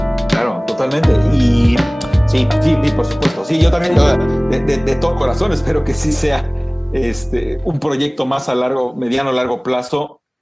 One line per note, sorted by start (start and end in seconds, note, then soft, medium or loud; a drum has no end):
0.00 0.27 F1 medium
0.00 1.06 E3 medium
0.00 1.04 G3 medium
0.00 1.05 A3 medium
0.00 1.05 D4 medium
0.00 1.05 E4 medium
0.00 1.05 F4 medium
0.00 1.05 D5 medium
0.00 1.05 E5 medium
0.00 1.06 F5 medium
0.18 closed hi-hat soft
0.30 snare loud
0.30 closed hi-hat medium
0.68 closed hi-hat medium
0.91 closed hi-hat soft
1.03 1.61 G#1 loud
1.03 3.93 C3 medium
1.03 3.93 G3 soft
1.03 3.93 A#3 medium
1.03 1.74 D#4 medium
1.03 1.73 D#5 medium
1.03 kick loud
1.03 closed hi-hat medium
1.40 closed hi-hat medium
1.64 1.77 C2 medium
1.64 kick medium
1.64 closed hi-hat soft
1.75 2.47 D4 medium
1.75 2.52 D5 medium
1.75 snare loud
1.75 closed hi-hat medium
2.00 muted upright bass stroke soft
2.00 closed hi-hat soft
2.13 3.20 G#1 medium
2.13 kick medium
2.13 closed hi-hat medium
2.37 closed hi-hat soft
2.50 3.57 D#4 medium
2.50 3.56 D#5 medium
2.50 closed hi-hat medium
2.87 closed hi-hat medium
3.11 closed hi-hat soft
3.22 snare loud
3.22 closed hi-hat medium
3.61 kick medium
3.61 closed hi-hat medium
3.84 closed hi-hat soft
3.89 7.54 F3 medium
3.93 7.62 F1 medium
3.93 7.58 A3 medium
3.93 7.62 C4 medium
3.93 kick medium
4.01 7.66 E4 medium
4.05 7.70 G4 medium